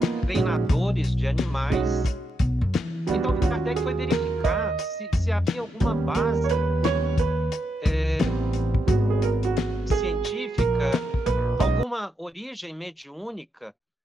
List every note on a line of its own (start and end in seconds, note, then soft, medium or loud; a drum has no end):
0.00 0.17 A#3 medium
0.00 0.18 B3 medium
0.00 0.18 D#4 medium
0.00 0.19 F4 medium
0.00 snare loud
0.00 closed hi-hat medium
0.23 kick medium
0.34 0.64 A#1 medium
0.34 0.61 G#3 medium
0.34 0.61 C#4 medium
0.34 0.62 D#4 medium
0.34 0.62 F#4 medium
0.34 closed hi-hat medium
0.69 2.02 B1 medium
0.69 kick loud
0.69 closed hi-hat medium
1.04 closed hi-hat medium
1.38 snare loud
1.38 closed hi-hat medium
1.70 1.97 G#3 medium
1.70 1.98 C#4 medium
1.70 1.98 D#4 medium
1.70 1.99 F#4 medium
1.70 kick medium
1.70 closed hi-hat medium
2.05 kick medium
2.05 closed hi-hat medium
2.39 2.57 B1 medium
2.39 kick medium
2.39 closed hi-hat medium
2.61 2.72 F#2 medium
2.74 3.10 E3 medium
2.74 snare loud
2.74 closed hi-hat medium
3.07 3.37 E2 medium
3.07 3.41 G3 medium
3.07 3.42 B3 medium
3.07 3.42 D4 medium
3.07 3.40 F#4 medium
3.07 closed hi-hat medium
3.29 kick medium
3.41 4.75 D#2 medium
3.41 4.40 F#3 medium
3.41 4.40 C#4 medium
3.41 4.40 F4 medium
3.41 3.77 F#4 medium
3.41 kick loud
3.41 closed hi-hat medium
3.76 4.11 G#4 medium
3.76 closed hi-hat medium
4.10 4.42 A#4 medium
4.10 snare loud
4.10 closed hi-hat medium
4.44 5.08 D#5 medium
4.44 kick loud
4.44 closed hi-hat medium
4.79 closed hi-hat medium
5.13 5.41 F2 medium
5.13 kick medium
5.13 closed hi-hat medium
5.47 snare loud
5.47 closed hi-hat medium
5.80 6.09 D#2 loud
5.80 6.81 G3 medium
5.80 6.82 B3 soft
5.80 6.82 C#4 medium
5.80 kick medium
5.80 closed hi-hat medium
6.15 7.47 D#2 medium
6.15 6.45 A#4 medium
6.15 closed hi-hat medium
6.44 6.49 C#5 medium
6.49 6.85 B4 medium
6.49 closed hi-hat medium
6.83 7.14 G3 soft
6.83 7.14 B3 soft
6.83 7.14 C#4 medium
6.83 7.19 C#5 loud
6.83 snare loud
6.83 closed hi-hat medium
7.18 7.82 B4 medium
7.18 kick medium
7.18 closed hi-hat medium
7.52 closed hi-hat medium
7.86 8.14 C#2 medium
7.86 kick medium
7.86 closed hi-hat medium
8.19 8.76 A1 loud
8.19 8.84 G3 medium
8.19 8.85 B3 medium
8.19 8.85 C4 medium
8.19 snare loud
8.19 closed hi-hat medium
8.53 closed hi-hat medium
8.74 kick medium
8.87 10.20 G#1 loud
8.87 11.56 F#3 medium
8.87 11.56 G#3 medium
8.87 11.56 B3 medium
8.87 8.94 F#4 medium
8.87 kick loud
8.87 closed hi-hat medium
9.10 9.23 G#4 medium
9.22 9.28 A#4 medium
9.22 closed hi-hat medium
9.43 9.92 F#4 medium
9.43 closed hi-hat soft
9.57 snare loud
9.57 closed hi-hat medium
9.90 10.55 G#4 loud
9.90 kick loud
9.90 closed hi-hat medium
10.25 closed hi-hat medium
10.58 10.86 A#1 medium
10.58 11.28 A#4 loud
10.58 kick medium
10.58 closed hi-hat medium
10.92 snare loud
10.92 closed hi-hat medium
11.14 kick medium
11.26 11.54 A#1 loud
11.26 11.58 B4 medium
11.26 closed hi-hat medium
11.59 11.83 B1 loud
11.59 11.83 G#3 medium
11.59 11.83 C#4 soft
11.59 11.83 D#4 medium
11.59 11.83 D#5 loud
11.59 kick loud
11.59 closed hi-hat medium